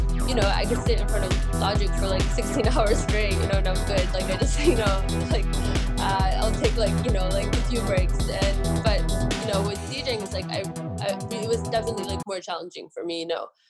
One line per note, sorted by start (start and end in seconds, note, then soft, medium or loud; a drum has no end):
0.00 9.74 E3 medium
0.00 9.74 B3 medium
0.00 9.75 G4 medium
0.00 12.23 E5 medium
0.09 0.21 E3 loud
0.09 closed hi-hat medium
0.20 0.27 E1 medium
0.20 0.33 E2 loud
0.20 open hi-hat loud
0.31 0.44 E1 medium
0.31 0.37 E3 medium
0.31 closed hi-hat medium
0.42 0.55 G3 loud
0.42 kick loud
0.42 snare loud
0.42 closed hi-hat medium
0.54 0.59 E2 medium
0.54 closed hi-hat medium
0.64 0.78 E1 medium
0.64 0.77 G3 loud
0.64 open hi-hat loud
0.76 0.82 E2 medium
0.76 closed hi-hat medium
0.86 0.99 E2 medium
0.86 kick loud
0.86 closed hi-hat medium
0.98 1.04 E3 loud
0.98 closed hi-hat medium
1.08 1.22 E1 medium
1.08 1.22 E1 loud
1.08 open hi-hat loud
1.20 1.26 E3 medium
1.20 open hi-hat medium
1.31 1.37 G3 loud
1.31 kick loud
1.31 snare loud
1.31 closed hi-hat medium
1.42 1.51 E2 loud
1.42 closed hi-hat medium
1.53 1.67 E2 loud
1.53 1.66 E3 medium
1.53 open hi-hat loud
1.65 1.70 E2 medium
1.65 closed hi-hat medium
1.75 1.82 E3 medium
1.75 kick loud
1.75 snare soft
1.75 closed hi-hat medium
1.87 1.99 E3 loud
1.87 closed hi-hat soft
1.97 2.05 E1 medium
1.97 2.11 E2 loud
1.97 open hi-hat loud
2.09 2.22 E1 medium
2.09 2.15 E3 medium
2.09 closed hi-hat soft
2.20 2.33 G3 loud
2.20 kick loud
2.20 snare loud
2.20 closed hi-hat medium
2.31 2.37 E2 medium
2.31 closed hi-hat medium
2.42 2.56 E1 medium
2.42 2.55 G3 loud
2.42 open hi-hat loud
2.53 2.59 E2 medium
2.53 closed hi-hat medium
2.64 2.77 E2 medium
2.64 kick loud
2.64 closed hi-hat medium
2.64 tambourine soft
2.76 2.82 E3 loud
2.76 closed hi-hat soft
2.86 3.00 E1 medium
2.86 open hi-hat loud
2.86 tambourine medium
2.98 3.04 E3 medium
2.98 closed hi-hat medium
2.98 tambourine soft
3.09 3.15 G3 loud
3.09 kick loud
3.09 snare loud
3.09 closed hi-hat medium
3.09 tambourine soft
3.20 3.29 E2 loud
3.20 closed hi-hat soft
3.31 3.45 E2 loud
3.31 3.44 E3 medium
3.31 open hi-hat loud
3.31 tambourine medium
3.42 3.48 E2 medium
3.42 closed hi-hat soft
3.42 tambourine soft
3.53 3.59 E3 medium
3.53 kick loud
3.53 closed hi-hat medium
3.53 tambourine soft
3.65 3.77 E3 loud
3.65 closed hi-hat soft
3.75 3.82 E1 medium
3.75 3.88 E2 loud
3.75 open hi-hat loud
3.75 tambourine medium
3.87 4.00 E1 medium
3.87 3.93 E3 medium
3.87 closed hi-hat soft
3.87 tambourine soft
3.97 4.11 G3 loud
3.97 kick loud
3.97 snare loud
3.97 closed hi-hat medium
3.97 tambourine soft
4.09 4.15 E2 medium
4.09 closed hi-hat medium
4.20 4.34 E1 medium
4.20 4.33 G3 loud
4.20 open hi-hat loud
4.20 tambourine medium
4.31 4.37 E2 medium
4.31 closed hi-hat medium
4.31 tambourine soft
4.42 4.55 E2 medium
4.42 kick loud
4.42 closed hi-hat medium
4.42 tambourine soft
4.54 4.59 E3 loud
4.54 closed hi-hat soft
4.64 4.78 E1 loud
4.64 4.77 E1 medium
4.64 open hi-hat loud
4.64 tambourine medium
4.76 4.82 E3 medium
4.76 open hi-hat medium
4.76 tambourine soft
4.86 4.93 G3 loud
4.86 kick loud
4.86 snare loud
4.86 closed hi-hat medium
4.86 tambourine soft
4.98 5.07 E2 loud
4.98 closed hi-hat soft
5.09 5.22 E2 loud
5.09 5.22 E3 medium
5.09 open hi-hat loud
5.09 tambourine medium
5.20 5.26 E2 medium
5.20 closed hi-hat medium
5.20 tambourine soft
5.31 5.37 E3 medium
5.31 kick loud
5.31 snare soft
5.31 closed hi-hat medium
5.31 tambourine soft
5.42 5.54 E3 loud
5.42 closed hi-hat medium
5.53 5.60 E1 medium
5.53 5.66 E2 loud
5.53 open hi-hat loud
5.53 tambourine medium
5.65 5.78 E1 medium
5.65 5.70 E3 medium
5.65 closed hi-hat soft
5.65 tambourine soft
5.75 5.88 G3 loud
5.75 kick loud
5.75 snare loud
5.75 closed hi-hat medium
5.75 tambourine soft
5.87 5.93 E2 medium
5.87 closed hi-hat medium
5.97 6.11 E1 medium
5.97 6.11 G3 loud
5.97 open hi-hat loud
5.97 tambourine medium
6.09 6.15 E2 medium
6.09 closed hi-hat medium
6.09 tambourine soft
6.20 6.33 E2 medium
6.20 kick loud
6.20 closed hi-hat medium
6.20 tambourine soft
6.31 6.37 E3 loud
6.31 closed hi-hat medium
6.42 6.56 E1 loud
6.42 6.55 E1 medium
6.42 open hi-hat loud
6.42 tambourine medium
6.53 6.59 E3 medium
6.53 closed hi-hat soft
6.53 tambourine soft
6.64 6.71 G3 loud
6.64 kick loud
6.64 snare loud
6.64 closed hi-hat medium
6.64 tambourine soft
6.76 6.84 E2 loud
6.76 closed hi-hat medium
6.86 7.00 E2 loud
6.86 6.99 E3 medium
6.86 open hi-hat loud
6.86 tambourine medium
6.98 7.04 E2 medium
6.98 closed hi-hat medium
6.98 tambourine soft
7.08 7.15 E3 medium
7.08 kick loud
7.08 closed hi-hat medium
7.08 tambourine soft
7.20 7.32 E3 loud
7.20 closed hi-hat medium
7.31 7.38 E1 medium
7.31 7.44 E2 loud
7.31 open hi-hat loud
7.31 tambourine medium
7.42 7.55 E1 medium
7.42 7.48 E3 medium
7.42 closed hi-hat medium
7.42 tambourine soft
7.53 7.66 G3 loud
7.53 kick loud
7.53 snare loud
7.53 closed hi-hat medium
7.53 tambourine soft
7.65 7.70 E2 medium
7.65 closed hi-hat medium
7.75 7.89 E1 medium
7.75 7.88 G3 loud
7.75 open hi-hat loud
7.75 tambourine medium
7.87 7.93 E2 medium
7.87 closed hi-hat medium
7.87 tambourine soft
7.97 8.11 E2 medium
7.97 kick loud
7.97 closed hi-hat medium
7.97 tambourine soft
8.09 8.15 E3 loud
8.09 closed hi-hat medium
8.20 8.34 E1 loud
8.20 8.33 E1 medium
8.20 kick medium
8.20 open hi-hat loud
8.20 tambourine medium
8.31 8.37 E3 medium
8.31 open hi-hat medium
8.31 tambourine soft
8.42 8.48 G3 loud
8.42 kick loud
8.42 snare loud
8.42 closed hi-hat medium
8.42 tambourine soft
8.54 8.62 E2 loud
8.54 closed hi-hat medium
8.54 tambourine soft
8.64 8.78 E2 loud
8.64 8.77 E3 medium
8.64 open hi-hat loud
8.64 tambourine medium
8.76 8.82 E2 medium
8.76 closed hi-hat medium
8.76 tambourine soft
8.86 8.93 E3 medium
8.86 kick loud
8.86 snare soft
8.86 closed hi-hat medium
8.86 tambourine soft
8.98 9.10 E3 loud
8.98 closed hi-hat medium
8.98 tambourine soft
9.08 9.16 E1 medium
9.08 9.22 E2 loud
9.08 open hi-hat loud
9.08 tambourine medium
9.20 9.33 E1 medium
9.20 9.26 E3 medium
9.20 closed hi-hat medium
9.20 tambourine soft
9.31 9.44 G3 loud
9.31 snare loud
9.31 closed hi-hat medium
9.31 tambourine soft
9.42 9.48 E2 medium
9.42 closed hi-hat medium
9.42 tambourine soft
9.53 9.67 E2 loud
9.53 9.66 G3 loud
9.53 open hi-hat loud
9.53 tambourine medium
9.65 9.70 E2 medium
9.65 closed hi-hat medium
9.65 tambourine soft
9.75 9.88 E2 medium
9.75 12.23 E3 medium
9.75 12.23 B3 medium
9.75 closed hi-hat medium
9.75 crash medium
9.87 9.93 E3 loud
9.87 closed hi-hat medium
9.93 12.23 G4 medium
9.97 10.11 E1 medium
9.97 closed hi-hat soft
10.09 10.15 E3 medium
10.09 closed hi-hat medium
10.20 10.26 G3 loud
10.20 closed hi-hat soft
10.26 closed hi-hat medium
10.31 10.40 E2 loud
10.31 closed hi-hat medium
10.42 10.55 E3 medium
10.42 closed hi-hat soft
10.54 10.59 E2 medium
10.54 closed hi-hat medium
10.64 10.71 E3 medium
10.64 closed hi-hat medium
10.76 10.88 E3 loud
10.76 closed hi-hat medium
10.87 11.00 E2 loud
10.98 11.04 E3 medium
10.98 closed hi-hat soft
11.09 11.22 G3 loud
11.09 closed hi-hat medium
11.20 11.26 E2 medium
11.20 closed hi-hat medium
11.31 11.44 G3 loud
11.31 closed hi-hat medium
11.42 11.48 E2 medium
11.42 closed hi-hat medium
11.53 11.66 E2 medium
11.53 closed hi-hat medium
11.65 11.70 E3 loud
11.65 closed hi-hat medium
11.75 11.88 E1 medium
11.75 closed hi-hat soft
11.87 11.93 E3 medium
11.87 closed hi-hat medium
11.97 12.04 G3 medium
11.97 closed hi-hat medium
12.03 closed hi-hat medium
12.09 12.18 E2 loud
12.09 closed hi-hat medium
12.20 12.23 E3 medium